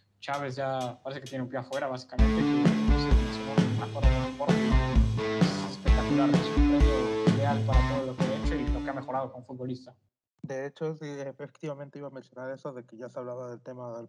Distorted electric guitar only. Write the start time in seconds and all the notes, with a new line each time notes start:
2.19 A2 A3
2.41 D3 D4
2.64 A2 A3
2.89 D3 D4
3.11 A2 A3
3.57 A2
3.79 A2
4.03 C3 C4
4.25 muted distorted electric guitar stroke
4.48 A2 A3
4.71 C3 C4
4.94 A2
5.17 A2 A3
5.41 G2 G3
5.63 muted distorted electric guitar stroke
5.86 A2 A3
6.10 D3 D4
6.33 A2 A3
6.57 D3 D4
6.79 A2 A3
7.27 A2
7.50 A2
7.72 C3 C4
7.97 muted distorted electric guitar stroke
8.19 A2 A3
8.44 D3 D4
9.14 A2 A3
9.38 C3 C4